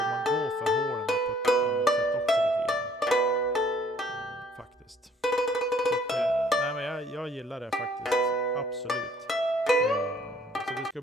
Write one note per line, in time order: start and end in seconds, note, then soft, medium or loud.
0.00 0.65 D3 soft
0.00 1.44 G3 medium
0.00 0.23 G4 medium
0.26 0.63 A4 medium
0.66 1.04 A4 medium
1.08 1.45 B4 medium
1.45 3.06 B2 medium
1.45 1.84 B4 loud
1.87 2.24 D5 loud
2.28 2.66 E5 medium
2.68 3.00 D5 medium
3.02 3.09 D5 medium
3.07 5.62 B2 medium
3.11 3.49 B4 loud
3.55 3.93 A4 medium
3.99 4.57 G4 medium
5.24 5.30 B4 medium
5.32 5.37 B4 medium
5.38 5.44 B4 medium
5.48 5.53 B4 medium
5.55 5.60 B4 medium
5.61 5.67 B4 soft
5.72 5.76 B4 soft
5.79 5.83 B4 soft
5.85 5.90 B4 medium
5.92 5.97 B4 medium
6.09 6.46 E5 medium
6.52 7.66 D5 loud
7.73 8.07 G4 medium
8.06 9.67 B2 medium
8.12 8.85 B4 medium
8.90 9.26 D5 medium
9.29 9.66 E5 medium
9.66 10.91 D3 medium
9.66 9.94 B4 medium
9.94 10.49 D5 medium
10.55 10.59 G4 medium
10.60 10.66 G4 soft
10.68 10.75 G4 soft
10.77 10.83 G4 soft
10.85 10.91 G4 soft